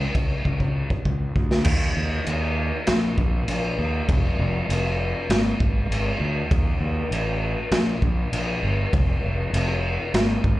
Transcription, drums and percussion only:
0.15 kick medium
0.15 crash medium
0.45 kick medium
0.60 kick medium
0.90 kick medium
1.05 kick medium
1.36 kick medium
1.51 snare medium
1.65 kick loud
1.65 crash loud
1.65 crash medium
2.27 crash medium
2.87 snare loud
2.87 crash medium
3.18 kick medium
3.48 crash medium
4.09 kick loud
4.09 crash medium
4.70 crash medium
5.30 snare loud
5.30 crash medium
5.60 kick medium
5.92 crash medium
6.51 kick loud
6.51 crash medium
7.12 crash medium
7.71 snare loud
7.71 crash medium
8.02 kick medium
8.33 crash medium
8.93 kick loud
8.93 crash medium
9.54 crash medium
10.14 snare loud
10.14 crash medium
10.44 kick medium

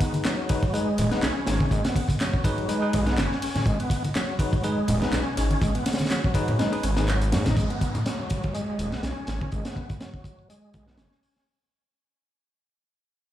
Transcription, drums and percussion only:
0.00 kick loud
0.00 closed hi-hat medium
0.00 ride medium
0.14 closed hi-hat soft
0.14 high conga medium
0.25 snare loud
0.25 clap loud
0.25 closed hi-hat soft
0.25 closed hi-hat medium
0.49 kick medium
0.49 closed hi-hat medium
0.49 ride medium
0.63 kick loud
0.63 closed hi-hat soft
0.74 closed hi-hat soft
0.74 closed hi-hat medium
0.98 closed hi-hat medium
0.98 ride medium
0.98 low conga medium
1.11 snare medium
1.11 closed hi-hat soft
1.23 snare loud
1.23 clap loud
1.23 closed hi-hat soft
1.23 closed hi-hat medium
1.46 snare loud
1.46 closed hi-hat medium
1.46 ride medium
1.60 kick medium
1.60 closed hi-hat soft
1.60 high conga medium
1.71 kick medium
1.71 closed hi-hat soft
1.71 closed hi-hat medium
1.84 snare loud
1.84 closed hi-hat medium
1.84 closed hi-hat soft
1.84 ride soft
1.96 kick medium
1.96 closed hi-hat medium
1.96 ride medium
2.09 kick medium
2.09 closed hi-hat soft
2.09 closed hi-hat medium
2.09 high conga medium
2.20 snare loud
2.20 clap loud
2.20 closed hi-hat soft
2.20 closed hi-hat medium
2.34 kick loud
2.44 kick loud
2.44 closed hi-hat medium
2.44 ride medium
2.58 closed hi-hat soft
2.69 closed hi-hat soft
2.69 closed hi-hat medium
2.93 kick loud
2.93 closed hi-hat medium
2.93 ride medium
3.07 snare medium
3.07 closed hi-hat soft
3.18 snare loud
3.18 clap loud
3.18 closed hi-hat medium
3.18 closed hi-hat soft
3.32 snare medium
3.42 closed hi-hat medium
3.42 open hi-hat medium
3.42 ride medium
3.55 snare medium
3.55 closed hi-hat soft
3.55 high conga medium
3.55 low conga medium
3.66 kick loud
3.66 closed hi-hat medium
3.66 closed hi-hat soft
3.80 closed hi-hat soft
3.80 ride medium
3.90 kick medium
3.90 closed hi-hat medium
3.90 ride medium
4.04 closed hi-hat soft
4.04 high conga medium
4.15 snare loud
4.15 clap loud
4.15 closed hi-hat medium
4.15 closed hi-hat soft
4.39 kick medium
4.39 closed hi-hat medium
4.39 ride medium
4.53 kick loud
4.53 closed hi-hat soft
4.63 closed hi-hat medium
4.63 closed hi-hat soft
4.88 closed hi-hat medium
4.88 ride medium
4.88 low conga medium
5.02 snare medium
5.02 closed hi-hat soft
5.12 snare loud
5.12 clap loud
5.12 closed hi-hat loud
5.12 closed hi-hat soft
5.37 closed hi-hat medium
5.37 ride medium
5.51 closed hi-hat soft
5.51 high conga medium
5.62 kick loud
5.62 closed hi-hat soft
5.62 closed hi-hat loud
5.75 closed hi-hat soft
5.75 ride soft
5.86 snare medium
5.86 closed hi-hat medium
5.86 ride medium
5.93 snare medium
5.93 closed hi-hat medium
5.98 snare medium
5.98 closed hi-hat medium
5.98 closed hi-hat soft
5.98 high conga medium
6.05 snare medium
6.05 closed hi-hat medium
6.10 snare loud
6.10 clap loud
6.10 closed hi-hat soft
6.10 closed hi-hat medium
6.24 kick loud
6.34 kick loud
6.34 closed hi-hat medium
6.34 ride medium
6.48 closed hi-hat soft
6.48 low conga medium
6.59 snare loud
6.59 closed hi-hat soft
6.59 closed hi-hat medium
6.73 ride medium
6.83 closed hi-hat medium
6.83 ride medium
6.97 snare loud
6.97 closed hi-hat medium
6.97 closed hi-hat soft
7.08 clap loud
7.08 closed hi-hat soft
7.21 closed hi-hat soft
7.21 closed hi-hat medium
7.32 snare loud
7.32 closed hi-hat medium
7.32 ride medium
7.46 snare loud
7.46 closed hi-hat soft
7.46 closed hi-hat medium
7.46 high conga medium
7.46 low conga medium
7.57 kick loud
7.57 closed hi-hat soft
7.57 closed hi-hat medium
7.70 closed hi-hat soft
7.81 kick loud
7.81 closed hi-hat medium
7.95 closed hi-hat soft
7.95 high conga medium
7.95 low conga medium
8.06 snare loud
8.06 closed hi-hat medium
8.06 closed hi-hat soft
8.30 kick medium
8.30 closed hi-hat medium
8.44 kick loud
8.44 closed hi-hat soft
8.55 closed hi-hat soft
8.55 closed hi-hat medium
8.79 closed hi-hat medium
8.92 snare medium
8.92 closed hi-hat soft
9.03 snare loud
9.03 closed hi-hat medium
9.03 closed hi-hat soft
9.27 snare medium
9.27 closed hi-hat medium
9.41 kick medium
9.41 closed hi-hat soft
9.41 high conga medium
9.52 kick medium
9.52 closed hi-hat medium
9.52 closed hi-hat soft
9.65 snare medium
9.65 closed hi-hat medium
9.65 closed hi-hat soft
9.76 kick medium
9.76 closed hi-hat medium
9.90 kick medium
9.90 closed hi-hat medium
9.90 closed hi-hat soft
10.01 snare loud
10.01 closed hi-hat medium
10.01 closed hi-hat soft
10.14 kick medium
10.24 kick medium
10.24 closed hi-hat medium
10.39 closed hi-hat soft
10.50 closed hi-hat soft
10.50 closed hi-hat medium
10.74 kick medium
10.74 closed hi-hat medium
10.87 snare medium
10.87 closed hi-hat soft
10.97 snare loud
10.97 closed hi-hat medium
10.97 closed hi-hat soft
11.12 snare soft
11.23 closed hi-hat medium
11.23 open hi-hat medium
11.36 snare soft
11.36 closed hi-hat soft

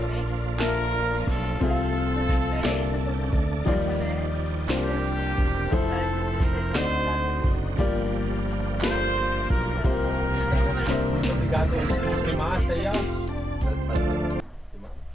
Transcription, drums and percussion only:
0.26 ride soft
0.59 snare loud
0.59 clap medium
0.59 ride medium
0.93 ride soft
1.27 kick medium
1.27 ride soft
1.61 kick loud
1.61 ride medium
1.96 ride soft
2.29 kick medium
2.29 snare soft
2.29 ride soft
2.64 snare loud
2.64 clap medium
2.64 ride medium
2.99 ride soft
3.33 kick medium
3.33 ride soft
3.67 kick loud
3.67 ride medium
4.01 ride soft
4.35 ride soft
4.69 snare medium
4.69 clap loud
4.69 ride medium
5.03 ride soft
5.38 kick medium
5.38 ride soft
5.72 kick loud
5.72 ride medium
6.07 ride soft
6.40 kick loud
6.40 snare soft
6.40 ride soft
6.74 snare loud
6.74 clap loud
6.74 ride medium
7.10 ride soft
7.44 kick medium
7.44 ride soft
7.78 kick loud
7.78 ride medium
8.14 ride soft
8.48 ride soft
8.80 snare loud
8.80 clap loud
8.80 ride medium
9.16 ride soft
9.50 kick loud
9.50 ride soft
9.84 kick loud
9.84 ride medium
10.21 ride soft
10.53 kick medium
10.53 snare soft
10.53 ride soft
10.86 snare medium
10.86 clap loud
10.86 ride medium
11.22 snare medium
11.22 ride soft
11.39 mid tom medium
11.56 floor tom loud
11.56 ride soft
11.90 kick loud
11.90 closed hi-hat medium
12.26 closed hi-hat soft
12.58 kick medium
12.58 closed hi-hat soft
12.93 snare medium
12.93 closed hi-hat medium
13.28 closed hi-hat soft
13.61 kick medium
13.61 closed hi-hat soft
13.96 kick loud
13.96 closed hi-hat medium
14.30 closed hi-hat soft

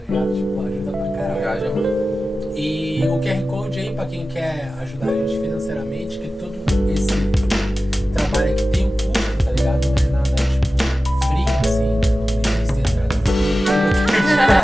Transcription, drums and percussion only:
6.68 kick medium
6.68 closed hi-hat medium
6.96 closed hi-hat soft
7.09 snare soft
7.09 closed hi-hat medium
7.34 kick medium
7.34 closed hi-hat soft
7.50 snare medium
7.50 closed hi-hat medium
7.76 closed hi-hat soft
7.93 closed hi-hat medium
8.18 snare soft
8.18 closed hi-hat soft
8.34 closed hi-hat medium
8.58 closed hi-hat soft
8.74 kick medium
8.74 closed hi-hat medium
8.99 closed hi-hat soft
9.15 snare medium
9.15 closed hi-hat medium
9.40 kick medium
9.40 closed hi-hat soft
9.57 closed hi-hat medium
9.82 closed hi-hat soft
9.97 kick medium
9.97 closed hi-hat medium
10.25 closed hi-hat soft
10.37 snare soft
10.37 closed hi-hat medium
10.63 kick medium
10.63 closed hi-hat soft
10.79 snare medium
10.79 closed hi-hat medium
11.05 closed hi-hat soft
11.22 closed hi-hat medium
11.47 snare soft
11.47 closed hi-hat soft
11.64 closed hi-hat medium
12.03 kick medium
12.03 closed hi-hat medium
12.28 closed hi-hat soft
12.44 snare soft
12.44 closed hi-hat medium
12.69 high tom soft
12.85 closed hi-hat medium
12.85 mid tom medium
13.10 closed hi-hat soft
13.10 floor tom medium
13.26 kick medium
13.26 closed hi-hat medium
13.26 crash medium
13.66 snare soft
13.66 closed hi-hat medium
13.91 kick medium
13.91 closed hi-hat soft
14.08 snare medium
14.08 closed hi-hat medium
14.49 kick medium
14.49 closed hi-hat medium

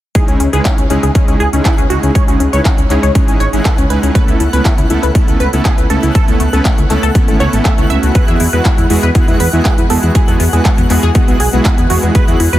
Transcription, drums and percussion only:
0.15 kick loud
0.15 closed hi-hat medium
0.28 closed hi-hat soft
0.40 closed hi-hat medium
0.53 closed hi-hat soft
0.65 kick medium
0.65 clap loud
0.65 closed hi-hat medium
0.78 closed hi-hat soft
0.90 closed hi-hat medium
1.03 closed hi-hat soft
1.15 kick loud
1.15 closed hi-hat medium
1.28 closed hi-hat soft
1.40 closed hi-hat soft
1.53 closed hi-hat soft
1.65 kick loud
1.65 clap loud
1.65 closed hi-hat medium
1.78 closed hi-hat soft
1.90 closed hi-hat medium
2.03 closed hi-hat soft
2.15 kick loud
2.15 closed hi-hat medium
2.28 closed hi-hat soft
2.40 closed hi-hat medium
2.53 closed hi-hat soft
2.65 kick loud
2.65 clap loud
2.65 closed hi-hat medium
2.78 closed hi-hat soft
2.90 clap soft
2.90 closed hi-hat medium
3.03 closed hi-hat soft
3.15 kick loud
3.15 closed hi-hat medium
3.28 closed hi-hat soft
3.40 closed hi-hat soft
3.53 closed hi-hat soft
3.65 kick loud
3.65 clap loud
3.65 closed hi-hat medium
3.78 closed hi-hat soft
3.90 closed hi-hat medium
4.03 closed hi-hat soft
4.15 kick loud
4.15 closed hi-hat medium
4.28 closed hi-hat soft
4.40 closed hi-hat medium
4.53 closed hi-hat soft
4.65 kick loud
4.65 clap loud
4.65 closed hi-hat medium
4.78 closed hi-hat soft
4.90 closed hi-hat medium
5.03 closed hi-hat soft
5.15 kick loud
5.15 closed hi-hat medium
5.28 closed hi-hat soft
5.40 closed hi-hat soft
5.53 closed hi-hat soft
5.65 kick loud
5.65 clap loud
5.65 closed hi-hat medium
5.78 closed hi-hat soft
5.90 closed hi-hat medium
6.03 closed hi-hat soft
6.15 kick loud
6.15 closed hi-hat medium
6.28 closed hi-hat soft
6.40 closed hi-hat medium
6.53 closed hi-hat soft
6.65 kick loud
6.65 clap loud
6.65 closed hi-hat medium
6.78 closed hi-hat soft
6.90 clap soft
6.90 closed hi-hat medium
7.03 closed hi-hat soft
7.15 kick loud
7.15 closed hi-hat medium
7.28 closed hi-hat soft
7.40 closed hi-hat soft
7.53 closed hi-hat soft
7.65 kick loud
7.65 clap loud
7.65 closed hi-hat medium
7.78 closed hi-hat soft
7.90 closed hi-hat medium
8.03 closed hi-hat soft
8.15 kick loud
8.15 closed hi-hat medium
8.28 closed hi-hat soft
8.40 open hi-hat loud
8.53 closed hi-hat soft
8.65 kick loud
8.65 clap loud
8.65 closed hi-hat medium
8.78 closed hi-hat soft
8.90 open hi-hat loud
9.03 closed hi-hat soft
9.15 kick loud
9.15 closed hi-hat medium
9.28 closed hi-hat soft
9.40 open hi-hat loud
9.53 closed hi-hat soft
9.65 kick loud
9.65 clap loud
9.65 closed hi-hat medium
9.78 closed hi-hat soft
9.90 open hi-hat loud
10.03 closed hi-hat soft
10.15 kick loud
10.15 closed hi-hat medium
10.28 closed hi-hat soft
10.40 open hi-hat loud
10.53 closed hi-hat soft
10.65 kick medium
10.65 clap loud
10.65 closed hi-hat medium
10.78 closed hi-hat soft
10.90 clap soft
10.90 open hi-hat loud
11.03 closed hi-hat soft
11.15 kick loud
11.15 closed hi-hat medium
11.28 closed hi-hat soft
11.40 open hi-hat loud
11.53 closed hi-hat soft
11.65 kick loud
11.65 clap loud
11.65 closed hi-hat medium
11.78 closed hi-hat soft
11.90 open hi-hat loud
12.03 closed hi-hat soft
12.15 kick loud
12.15 closed hi-hat medium
12.28 closed hi-hat soft
12.40 open hi-hat loud
12.53 closed hi-hat soft

